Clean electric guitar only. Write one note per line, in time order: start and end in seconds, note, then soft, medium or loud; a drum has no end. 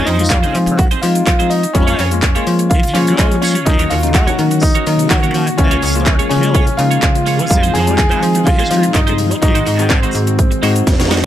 0.06 0.24 C4 medium
0.06 0.19 D#4 medium
0.06 0.18 G#4 medium
0.06 0.18 C5 medium
0.19 muted clean electric guitar stroke medium
0.31 muted clean electric guitar stroke soft
0.43 0.53 C4 medium
0.43 0.53 D#4 medium
0.43 0.54 G#4 medium
0.43 0.54 C5 medium
0.67 muted clean electric guitar stroke medium
0.78 muted clean electric guitar stroke soft
0.91 1.01 C4 medium
0.91 1.02 D#4 medium
0.91 1.02 G#4 medium
0.91 1.03 C5 medium
1.15 muted clean electric guitar stroke soft
1.26 muted clean electric guitar stroke medium
1.39 1.49 C4 medium
1.39 1.50 D#4 medium
1.39 1.50 G#4 medium
1.39 1.51 C5 medium
1.51 muted clean electric guitar stroke soft
1.63 muted clean electric guitar stroke medium
1.74 muted clean electric guitar stroke soft
1.87 1.97 C#4 medium
1.87 1.98 F4 medium
1.87 1.98 G#4 medium
1.87 1.99 C#5 medium
1.98 2.16 C#4 medium
1.98 2.11 F4 medium
1.98 2.11 G#4 medium
1.98 2.10 C#5 medium
2.11 muted clean electric guitar stroke soft
2.22 muted clean electric guitar stroke soft
2.35 2.45 C#4 medium
2.35 2.46 F4 medium
2.35 2.46 G#4 medium
2.35 2.47 C#5 medium
2.59 muted clean electric guitar stroke soft
2.83 muted clean electric guitar stroke soft
2.94 3.14 C#4 medium
2.94 3.07 F4 loud
2.94 3.07 G#4 loud
2.94 3.06 C#5 loud
3.07 muted clean electric guitar stroke medium
3.31 muted clean electric guitar stroke soft
3.42 3.56 C#4 medium
3.42 3.55 F4 medium
3.42 3.55 G#4 loud
3.42 3.54 C#5 loud
3.55 3.65 C#4 medium
3.55 3.67 F4 medium
3.55 3.67 G#4 medium
3.55 3.67 C#5 medium
3.67 muted clean electric guitar stroke soft
3.79 3.89 C#4 medium
3.79 3.90 F#4 medium
3.79 3.90 A#4 medium
3.79 3.91 C#5 medium
3.90 4.08 C#4 medium
3.90 4.03 F#4 medium
3.90 4.03 A#4 medium
3.90 4.02 C#5 medium
4.03 muted clean electric guitar stroke medium
4.14 muted clean electric guitar stroke soft
4.27 4.37 C#4 medium
4.27 4.38 F#4 medium
4.27 4.38 A#4 medium
4.27 4.38 C#5 loud
4.38 muted clean electric guitar stroke soft
4.51 muted clean electric guitar stroke medium
4.62 muted clean electric guitar stroke soft
4.75 4.85 C#4 medium
4.75 4.86 F#4 medium
4.75 4.86 A#4 medium
4.75 4.86 C#5 medium
4.86 muted clean electric guitar stroke medium
4.99 muted clean electric guitar stroke soft
5.10 muted clean electric guitar stroke soft
5.23 5.33 C#4 medium
5.23 5.34 F#4 medium
5.23 5.34 A#4 medium
5.23 5.34 C#5 medium
5.34 muted clean electric guitar stroke soft
5.47 muted clean electric guitar stroke soft
5.58 muted clean electric guitar stroke soft
5.71 5.81 C#4 medium
5.71 5.82 F4 medium
5.71 5.82 G#4 medium
5.71 5.83 C#5 medium
5.82 6.00 C#4 medium
5.82 5.95 F4 medium
5.82 5.95 G#4 medium
5.82 5.94 C#5 medium
5.95 muted clean electric guitar stroke soft
6.06 muted clean electric guitar stroke soft
6.19 6.29 C#4 medium
6.19 6.30 F4 medium
6.19 6.30 G#4 medium
6.19 6.30 C#5 medium
6.43 muted clean electric guitar stroke medium
6.54 6.74 C#4 medium
6.54 6.67 F4 medium
6.54 6.66 G#4 loud
6.54 6.65 C#5 medium
6.67 muted clean electric guitar stroke soft
6.78 muted clean electric guitar stroke soft
6.91 7.01 C#4 medium
6.91 7.01 F4 medium
6.91 7.02 G#4 medium
6.91 7.02 C#5 medium
7.15 muted clean electric guitar stroke soft
7.26 7.39 C#4 medium
7.26 7.39 F4 loud
7.26 7.38 G#4 medium
7.26 7.37 C#5 loud
7.39 7.50 C#4 medium
7.39 7.50 F4 medium
7.39 7.50 G#4 medium
7.39 7.51 C#5 medium
7.50 muted clean electric guitar stroke soft
7.63 7.73 C4 medium
7.63 7.74 D#4 medium
7.63 7.74 G#4 medium
7.63 7.75 C5 medium
7.74 7.92 C4 medium
7.74 7.87 D#4 medium
7.74 7.87 G#4 medium
7.74 7.86 C5 medium
7.87 muted clean electric guitar stroke medium
7.98 muted clean electric guitar stroke medium
8.11 8.21 C4 medium
8.11 8.22 D#4 medium
8.11 8.22 G#4 medium
8.11 8.22 C5 medium
8.35 muted clean electric guitar stroke medium
8.46 muted clean electric guitar stroke soft
8.59 8.69 C4 medium
8.59 8.70 D#4 medium
8.59 8.70 G#4 medium
8.59 8.70 C5 medium
8.70 muted clean electric guitar stroke medium
8.83 muted clean electric guitar stroke soft
8.94 muted clean electric guitar stroke soft
9.07 9.17 C4 medium
9.07 9.18 D#4 medium
9.07 9.18 G#4 medium
9.07 9.18 C5 medium
9.18 muted clean electric guitar stroke soft
9.31 muted clean electric guitar stroke soft
9.42 muted clean electric guitar stroke medium
9.55 9.65 G#3 medium
9.55 9.65 D#4 medium
9.55 9.66 F#4 medium
9.55 9.67 C5 medium
9.66 9.84 G#3 medium
9.66 9.79 D#4 medium
9.66 9.78 F#4 medium
9.66 9.78 C5 medium
9.79 muted clean electric guitar stroke soft
10.03 10.13 G#3 medium
10.03 10.14 D#4 medium
10.03 10.14 F#4 medium
10.03 10.14 C5 medium
10.14 muted clean electric guitar stroke soft
10.27 muted clean electric guitar stroke soft
10.51 muted clean electric guitar stroke medium
10.62 10.82 G#3 medium
10.62 10.75 D#4 medium
10.62 10.74 F#4 medium
10.62 10.74 C5 loud
10.75 muted clean electric guitar stroke soft
10.86 muted clean electric guitar stroke soft
10.99 muted clean electric guitar stroke soft
11.10 11.23 G#3 medium
11.10 11.23 D#4 loud
11.10 11.22 F#4 loud
11.10 11.22 C5 loud